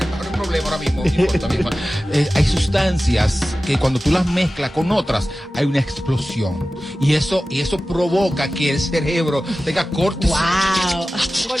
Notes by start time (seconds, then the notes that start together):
Already playing: C2 G3 G4
0.01 snare, closed hi-hat
0.12 cross-stick
0.23 snare, closed hi-hat
0.34 kick, cross-stick
0.44 closed hi-hat
0.55 closed hi-hat
0.60 closed hi-hat
0.65 open hi-hat, high conga
0.86 C2, kick, closed hi-hat
0.98 high conga
1.08 closed hi-hat
1.19 high conga
1.29 closed hi-hat
1.40 closed hi-hat
1.50 C2, kick, cross-stick, closed hi-hat, low conga
1.72 snare, closed hi-hat
1.93 G2, closed hi-hat
2.14 closed hi-hat
2.26 closed hi-hat
2.31 closed hi-hat
2.35 kick, open hi-hat, high conga
2.57 kick, closed hi-hat
2.68 high conga
2.78 C#2, closed hi-hat, low conga
2.89 high conga
2.99 closed hi-hat
3.11 closed hi-hat
3.20 kick, cross-stick, open hi-hat, low conga
3.42 snare, closed hi-hat
3.53 cross-stick
3.63 snare, closed hi-hat, high conga
3.74 kick, cross-stick
3.84 closed hi-hat
3.96 closed hi-hat
4.01 closed hi-hat
4.05 C2, open hi-hat, high conga
4.17 cross-stick
4.27 F3 A#3 C4 A#4, crash
4.48 muted conga
4.80 muted conga, high conga
4.90 low conga
5.12 high conga
5.23 muted conga
5.54 muted conga
5.97 muted conga
6.19 low conga
6.29 muted conga
6.51 high conga
6.61 low conga
6.72 muted conga
6.82 high conga
7.03 muted conga
7.46 muted conga
7.79 muted conga
8.21 muted conga, high conga
8.31 low conga
8.53 muted conga, high conga
8.95 muted conga
9.28 muted conga
9.59 low conga
9.70 muted conga
9.92 high conga
10.01 muted conga, low conga
10.23 high conga
10.44 muted conga
10.76 muted conga
11.08 F1 F3 C4 C5, closed hi-hat, riser
11.29 closed hi-hat